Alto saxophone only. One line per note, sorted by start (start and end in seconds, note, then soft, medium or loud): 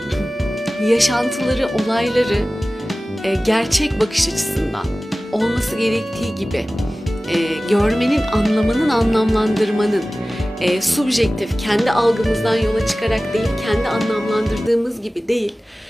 0.00 0.14 B4 loud
0.12 1.81 D5 loud
1.79 2.09 C#5 medium
2.07 2.36 B4 loud
2.35 2.90 A4 loud
2.90 3.19 G4 medium
3.18 3.48 F#4 medium
3.46 3.75 E4 medium
3.74 4.03 G4 medium
4.01 4.31 E4 medium
4.29 4.57 G4 medium
4.57 4.87 G4 medium
4.85 5.40 A4 medium
5.40 5.70 B4 medium
5.69 6.51 C#5 medium
7.07 7.26 A4 medium
7.25 7.82 B4 loud
7.80 7.92 D5 medium
7.90 8.48 E5 loud
8.46 8.73 D5 loud
8.74 8.90 B4 loud
8.91 9.03 A4 medium
9.02 10.68 G4 medium
11.52 11.71 A4 medium
11.69 12.25 B4 medium
12.25 12.60 D5 loud
12.63 12.79 C#5 medium
12.81 13.20 C#5 loud
13.18 13.38 D5 loud
13.36 13.47 E5 loud
13.46 14.67 C#5 loud